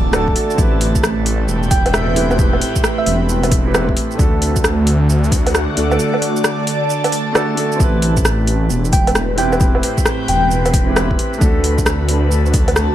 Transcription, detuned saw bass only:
Already playing: D1
0.58 A1
1.48 E1
1.71 E1
2.16 E1
3.07 E1
4.19 D2
5.09 D2
5.77 D2
7.80 A1
8.71 E1
8.93 E1
9.38 E1
10.28 E1
11.41 D2
12.32 D2

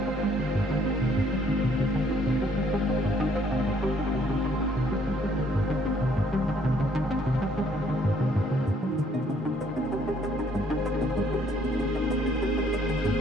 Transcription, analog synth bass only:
0.07 G#3
0.23 G#3
0.39 D#3
0.54 G#2
0.70 D#3
0.85 C4
1.01 C3
1.17 G#2
1.32 G3
1.48 D#3
1.64 C3
1.79 C#3
1.95 D#3
2.11 C4
2.26 C3
2.42 G3
2.58 G#3
2.73 G#3
2.89 D#3
3.04 G#2
3.20 D#3
3.35 C4
3.51 C3
3.67 G#2
3.82 G3
3.98 D#3
4.14 C3
4.29 C#3
4.45 D#3
4.61 C4
4.76 C3
4.92 G3
5.07 G#3
5.23 G#3
5.39 D#3
5.54 G#2
5.70 D#3
5.85 C4
6.01 C3
6.17 G#2
6.32 G3
6.48 D#3
6.64 C3
6.79 C#3
6.95 D#3
7.10 C4
7.26 C3
7.42 G3
7.57 G#3
7.73 D#3
7.89 D#3
8.04 G#2
8.20 C3
8.35 G#2
8.51 C#3
8.67 G#2
8.82 G3
8.98 D#3
9.14 C3
9.29 C#3
9.45 D#3
9.61 C4
9.76 C3
9.92 G3
10.08 G#3
10.23 G#3
10.39 D#3
10.54 G#2
10.70 D#3
10.86 C4
11.01 C3
11.17 G#2
11.32 G3
11.48 D#3
11.64 C3
11.79 C#3
11.95 D#3
12.11 C4
12.26 C3
12.42 G3
12.58 G#3
12.73 G#3
12.89 D#3
13.05 G#2

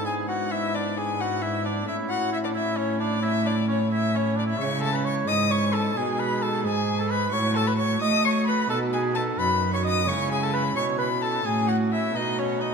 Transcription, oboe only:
0.05 G#4
0.29 F#4
0.52 E4
0.75 D4
0.97 G#4
1.21 F#4
1.42 E4
1.65 D4
1.87 E4
2.11 F#4
2.32 E4
2.44 D4
2.55 E4
2.77 C#4
3.00 D4
3.22 E4
3.45 D4
3.68 C#4
3.91 E4
4.14 C#4
4.36 D4
4.47 E4
4.57 C#5
4.80 A4
4.93 B4
5.05 C#5
5.28 D#5
5.51 C#5
5.73 A4
5.97 G#4
6.19 B4
6.43 A4
6.65 G#4
7.00 A4
7.11 B4
7.33 C#5
7.56 A4
7.68 B4
7.79 C#5
8.02 D#5
8.26 C#5
8.49 B4
8.70 A4
8.94 G#4
9.16 A4
9.38 B4
9.73 C#5
9.85 D#5
10.07 C#5
10.32 G#4
10.43 A4
10.53 B4
10.76 C#5
10.98 B4
11.23 A4
11.46 G#4
11.69 F#4
11.93 E4
12.15 D#4
12.39 C#4
12.61 D#4

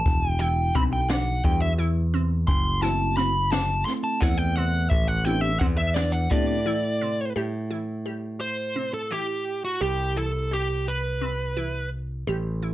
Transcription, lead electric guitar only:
Already playing: A5
0.31 G5
0.40 G5
0.76 B5
0.93 G5
1.10 F#5
1.45 G5
1.62 E5
2.47 C6
2.82 A5
3.17 B5
3.52 A5
3.85 C6
4.04 A5
4.20 F#5
4.38 G5
4.56 F#5
4.90 E5
5.08 F#5
5.25 G5
5.41 E5
5.60 F#5
5.77 E5
5.94 D5
6.12 F#5
6.31 D5
8.40 C5
8.94 A4
9.12 G4
9.65 F#4
9.81 G4
10.17 A4
10.53 G4
10.88 B4

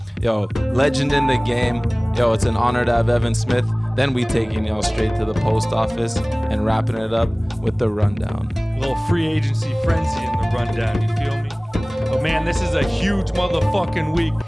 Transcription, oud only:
0.56 C4
1.10 D4
1.63 A#3
1.90 A3
2.15 G3
2.42 A3
4.22 F4
4.29 E4
4.83 F4
4.90 E4
4.98 F4
5.37 D4
5.63 C4
5.90 A#3
6.16 C4
6.24 D4
6.32 C4
8.56 E4
8.82 D4
9.62 C4
9.89 D4
9.97 D4
10.04 D4
10.12 D4
10.19 D4
10.26 D4
10.43 F4
10.51 F4
10.58 F4
10.65 F4
10.73 F4
10.81 F4
10.87 F4
10.95 F4
11.01 F4
11.08 F4
11.16 F4
11.25 F4
11.31 F4
11.74 C4
11.83 C4
11.90 C4
11.97 C4
12.06 C4
12.13 C4
12.29 D4
12.56 C4
12.83 A#3
13.35 C4
13.54 E4
13.61 D4

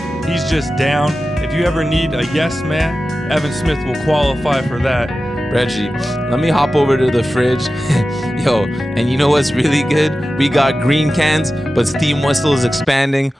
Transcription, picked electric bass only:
Already playing: D#2
0.23 F#1
0.51 G#1
0.94 G#1
1.94 C#2
2.23 A#1
2.51 F#1
2.80 G#1
3.23 G#1
4.23 D#2
4.80 F#1
5.08 G#1
5.94 A#1
6.51 G#1
7.08 F#1
7.37 G#1
8.23 A#1
8.80 G#1
9.08 F#1
9.36 F#1
9.65 G#1
10.51 A#1
11.08 G#1
11.65 F#1
11.94 G#1
12.80 A#1

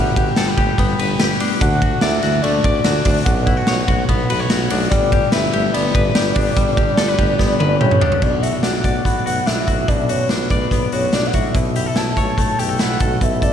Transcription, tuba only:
Already playing: G1
0.37 G1
0.58 G1
0.78 G1
0.99 G1
1.18 G1
1.61 D2
2.02 D2
2.23 D2
2.44 D2
2.64 D2
2.85 D2
3.06 D2
3.26 B1
3.68 B1
3.88 B1
4.09 B1
4.31 B1
4.51 B1
4.71 B1
4.92 G1
5.32 G1
5.54 G1
5.74 G1
5.95 G1
6.15 G1
6.36 G1
6.57 G1
6.98 G1
7.19 G1
7.40 G1
7.60 G1
7.81 G1
8.22 B1
8.64 B1
8.84 B1
9.05 B1
9.26 B1
9.47 B1
9.68 B1
9.88 B1
10.30 B1
10.50 B1
10.71 B1
10.92 B1
11.13 B1
11.34 B1
11.55 B1
11.96 B1
12.17 B1
12.38 B1
12.60 B1
12.80 B1
13.00 B1
13.21 B1

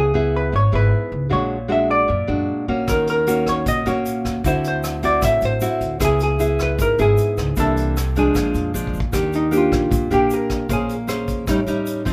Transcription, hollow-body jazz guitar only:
0.00 G#4
0.36 B4
0.56 C#5
0.75 B4
1.33 C#5
1.72 E5
1.91 D5
2.89 A#4
3.10 A#4
3.49 C#5
3.68 D#5
3.88 C#5
4.48 C5
4.68 C5
5.05 D5
5.25 E5
5.45 C5
6.05 G#4
6.23 G#4
6.63 B4
6.82 A#4
7.01 G#4
7.60 A4
8.19 G#4
9.36 D#4
9.57 F4
10.14 G4
10.34 A#4
10.73 G#4

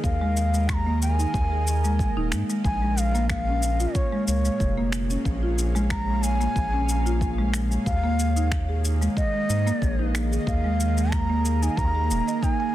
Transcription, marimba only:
0.21 G#3
0.54 G#3
0.86 A#3
1.19 D#4
1.52 G#4
1.84 G#3
2.17 D#4
2.32 G#3
2.50 G#3
2.82 G#3
3.15 A#3
3.47 C#4
3.80 F4
4.12 G#3
4.45 G#3
4.78 A#3
5.10 C#4
5.43 F4
5.75 G#3
6.08 G#3
6.40 A#3
6.73 C#4
7.06 F4
7.38 G#3
7.71 G#3
8.04 A#3
8.36 D#4
8.69 G#4
9.01 G#3
9.34 G#3
9.67 A#3
9.99 D#4
10.32 G#4
10.64 G#3
10.97 G#3
11.30 A#3
11.62 D#4
11.95 G#4
12.28 D#5
12.43 D#4
12.60 G#5

